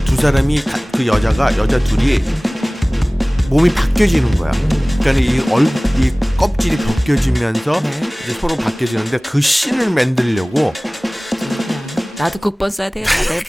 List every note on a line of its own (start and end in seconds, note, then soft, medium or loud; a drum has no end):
0.09 0.54 D#1 loud
0.09 kick loud
0.09 closed hi-hat medium
0.18 snare loud
0.18 closed hi-hat medium
0.37 kick loud
0.37 closed hi-hat medium
0.56 closed hi-hat loud
0.66 snare soft
0.75 snare soft
0.75 closed hi-hat medium
0.93 snare loud
0.93 closed hi-hat medium
1.12 1.30 G1 medium
1.12 snare loud
1.12 closed hi-hat medium
1.22 snare soft
1.31 1.58 F1 loud
1.31 kick loud
1.31 closed hi-hat medium
1.50 snare medium
1.50 closed hi-hat medium
1.60 2.34 F1 loud
1.69 snare loud
1.69 closed hi-hat medium
1.79 snare soft
1.88 closed hi-hat medium
1.98 snare medium
2.07 open hi-hat medium
2.17 kick loud
2.26 snare soft
2.26 closed hi-hat medium
2.36 closed hi-hat soft
2.44 snare loud
2.44 closed hi-hat medium
2.54 snare medium
2.63 snare loud
2.63 closed hi-hat medium
2.74 snare soft
2.82 3.09 F1 loud
2.82 kick loud
2.82 closed hi-hat medium
2.92 snare soft
3.01 kick medium
3.01 closed hi-hat medium
3.11 3.56 F1 loud
3.20 snare loud
3.20 closed hi-hat medium
3.39 kick loud
3.39 closed hi-hat medium
3.58 3.67 F1 medium
3.58 closed hi-hat medium
3.67 snare soft
3.77 4.13 F1 loud
3.77 snare soft
3.77 closed hi-hat medium
3.96 snare loud
3.96 closed hi-hat medium
4.14 4.32 C2 medium
4.14 snare loud
4.14 closed hi-hat loud
4.24 snare soft
4.33 4.60 F1 loud
4.33 kick loud
4.33 closed hi-hat medium
4.52 snare soft
4.52 closed hi-hat medium
4.62 5.36 F1 loud
4.70 snare loud
4.70 closed hi-hat medium
4.81 snare soft
4.89 closed hi-hat medium
5.00 snare medium
5.09 open hi-hat medium
5.18 kick loud
5.28 snare loud
5.28 closed hi-hat medium
5.38 snare loud
5.38 closed hi-hat medium
5.47 snare loud
5.47 closed hi-hat medium
5.56 snare loud
5.56 closed hi-hat medium
5.65 snare loud
5.65 closed hi-hat medium
5.75 snare medium
5.75 closed hi-hat medium
5.84 6.11 F1 loud
5.84 snare loud
5.84 closed hi-hat medium
5.94 snare medium
6.02 kick loud
6.02 closed hi-hat medium
6.13 6.58 F1 loud
6.22 snare loud
6.22 closed hi-hat medium
6.40 kick medium
6.40 closed hi-hat medium
6.59 6.69 F1 medium
6.59 snare loud
6.59 closed hi-hat medium
6.70 snare loud
6.70 closed hi-hat medium
6.79 snare loud
6.79 closed hi-hat medium
6.87 snare loud
6.87 closed hi-hat medium
6.97 kick loud
6.97 closed hi-hat medium
7.16 7.28 F1 loud
7.16 snare soft
7.16 closed hi-hat medium
7.26 7.34 C2 loud
7.35 closed hi-hat medium
7.55 snare soft
7.55 closed hi-hat medium
7.74 closed hi-hat medium
7.83 snare soft
7.92 closed hi-hat medium
8.02 snare soft
8.10 open hi-hat medium
8.29 snare soft
8.29 closed hi-hat medium
8.39 closed hi-hat soft
8.49 closed hi-hat medium
8.58 snare medium
8.67 snare loud
8.67 closed hi-hat medium
8.77 snare soft
8.86 closed hi-hat medium
8.96 snare soft
9.06 closed hi-hat medium
9.24 closed hi-hat medium
9.43 closed hi-hat medium
9.62 closed hi-hat medium
9.71 snare soft
9.80 snare soft
9.80 closed hi-hat medium
9.99 closed hi-hat medium
10.18 snare loud
10.18 closed hi-hat medium
10.28 snare soft
10.37 closed hi-hat medium
10.56 snare soft
10.56 closed hi-hat medium
10.75 closed hi-hat medium
10.84 snare soft
10.94 closed hi-hat medium
11.03 snare soft
11.12 open hi-hat medium
11.31 snare medium
11.31 closed hi-hat medium
11.41 snare medium
11.41 closed hi-hat medium
11.50 snare medium
11.50 closed hi-hat medium
11.59 snare loud
11.59 closed hi-hat medium
11.69 snare loud
11.69 closed hi-hat medium
11.88 closed hi-hat medium
11.97 snare loud
11.97 closed hi-hat medium
12.17 closed hi-hat medium
12.25 closed hi-hat medium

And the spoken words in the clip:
두 사람이 가- 그 여자가 여자 둘이 몸이 바뀌어지는 거야. 음. 그러니까 이 얼굴 이 껍질이 벗겨지면서 네. 이제 서로 바뀌어지는데 그 신을 만들려고 저 그냥 나도 극본 써야 되겠다.